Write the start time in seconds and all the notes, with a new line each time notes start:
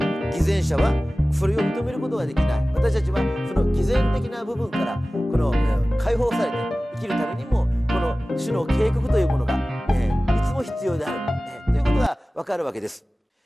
0.00 D#3 G3 A#3 D4 D#4 G4 A#4 D5
0.20 D#2 A#2 A#3 D4 D#4 G4 A#4 D5
0.40 D#2
0.62 D#2 A#2
0.78 C2 D#3 G3 A#3 D4 D#4 G4 A#4 D5
0.99 D#2 A#2 A#4 D5
1.19 D2
1.41 D#2 A#2
1.57 D#3 G3 A#3 D4 D#4 G4 A#4 D5
1.79 D#2 A#2 A#4 D5
1.96 D#3 G3 C4
2.19 C3
2.37 C2 D#3 G3 C4 D#4 G4 D#5
2.58 C3
2.77 C2 C5
2.98 C3
3.16 D#3 G3 C4 D#4 G4 A#4
3.36 C3 C4 D#4 G4
3.56 F1 F3 G#3 C4 G#4
3.76 F2 C3 G4
3.94 G#1 F3 G#3 C4 F4
4.17 F2 C3
4.55 F2 C3
4.73 F3 G#3 C4 F4
4.95 F2 C3
5.13 F3 A#3 D4 G4
5.33 A#1 A#2 F4
5.52 G#1 F3 A#3 D4 F4 A#4
5.75 A#2
5.91 C5
6.14 A#2
6.31 F3 A#3 D4 F4
6.52 A#2 A#3 D4 F4 A#4
6.71 D5
6.94 A#2
7.10 F3 A#3 D4 F4
7.33 A#2
7.52 A#1
7.72 A#2
7.89 F3 A#3 D4 F4
8.11 A#2
8.29 D#3 G3 C4 C5
8.50 C3 A#4
8.68 C2 G3 C4 D#4 G4 C5
8.90 C3
9.09 C2 D#5
9.30 C3 G5
9.48 G3 C4 D#4 G4 F5
9.69 C3 C4 D#4 G4
9.88 F1 F3 G#3 C4 G5
10.09 F2 C3 G#5
10.28 G#1 G#3 C4 F4 F5
10.49 F2 C3
10.68 D#5
10.88 F2 C3
11.06 G#3 C4 F4
11.28 F2 C3 F5
11.67 A#1 A#2 F3
11.85 G#1 F3 A#3 D4 F4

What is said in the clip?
偽善者はそれを認めることができない。私たちはその偽善的な部分からこの解放されて生きるためにもこの主の警告というものが、えいつも必要である、えということが分かるわけです。